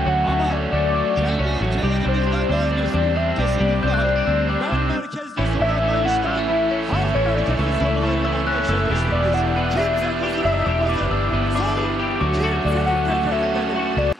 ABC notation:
X:1
M:4/4
L:1/16
Q:1/4=136
K:Amix
V:1 name="Glockenspiel"
z16 | z16 | z2 g' f'3 e'2 d'4 z4 | z16 |
z8 c'2 e'2 f'2 e'2- | e' z12 z3 | z2 d'2 e'4 d'6 d'2- | d' z12 z3 |]
V:2 name="Ambient pad"
z16 | z16 | z16 | [Aec']16- |
[Aec']16 | [Ged']16- | [Ged']12- [Ged']2 [Ffa]2- | [Ffa]16 |]
V:3 name="Soft synth lead"
f4 d2 d8 z2 | z2 =c4 d6 e2 d2- | d12- d2 z2 | z2 e4 f2 e8 |
c2 d2 e8 z4 | z2 d2 f4 e4 z2 e2- | e2 z12 z2 | z2 d2 f4 e4 z2 d2 |]
V:4 name="Overdriven electric guitar"
[D,A,CF]2 [A,CF]2 [D,A,CF]2 [A,CF]2 [D,A,CF]2 [A,CF]2 [D,A,CF]2 [A,CF]2 | [=C,G,=CDG]2 [CDG]2 [G,CDG]2 [CDG]2 [C,G,CDG]2 [CDG]2 [G,CDG]2 [CDG]2 | [=C,G,=CDG]2 [CDG]2 [G,CDG]2 [CDG]2 [C,G,CDG]2 [CDG]2 z4 | [A,,E,A,CE]2 [A,CE]2 [E,A,CE]2 [A,CE]2 [A,,E,A,CE]2 [A,CE]2 [E,A,CE]2 [A,CE]2 |
[A,,E,A,CE]2 [A,CE]2 [E,A,CE]2 [A,CE]2 [A,,E,A,CE]2 [A,CE]2 [E,A,CE]2 [A,CE]2 | [E,,B,,E,G,DE]2 [E,G,DE]2 [E,G,DE]2 [E,G,DE]2 [E,,B,,E,G,DE]2 [E,G,DE]2 [E,G,DE]2 [E,G,DE]2 | [E,,B,,E,G,DE]2 [E,G,DE]2 [E,G,DE]2 [E,G,DE]2 [E,,B,,E,G,DE]2 [E,G,DE]2 [E,G,DE]2 [A,CF]2 | [D,A,CF]2 [A,CF]2 [D,A,CF]2 [A,CF]2 [D,A,CF]2 [A,CF]2 [D,A,CF]2 [A,CF]2 |]
V:5 name="Clean electric guitar"
[F,A,C]2 A,2 C2 A,4 G, A, C2 F,2 | G,2 =C2 D2 C2 D2 C2 D2 G,2 | G,2 =C2 C D C2 D2 C2 z4 | [E,C]2 E,2 A,2 E,2 G, A, E,2 C2 A,2 |
[E,C]2 E,2 A,2 E,2 A,2 E,2 C2 A,2 | [E,G]2 B,2 D2 B,2 D2 B,2 G2 D2 | [E,G]2 B,2 D2 B,2 D2 B,2 G2 F,2 | [F,F]2 A,2 C2 A,2 B, C A,2 F2 B, z |]
V:6 name="Fingered electric bass" clef=bass
D,,2 D,,4 D,,3 z D,,2 C,,2 A,,,2 | =C,,2 C,,4 D,,4 E,,4 B,,,2 | =C,,2 C,,4 D,,3 z C,,2 z4 | A,,,2 A,,,12 G,,,2 |
A,,,3 B,,, C,,2 C,,8 F,,,2 | E,,,2 E,,,12 F,,,2 | E,,,3 F,,, G,,,2 G,,,8 D,,2- | D,,2 D,,12 C,,2 |]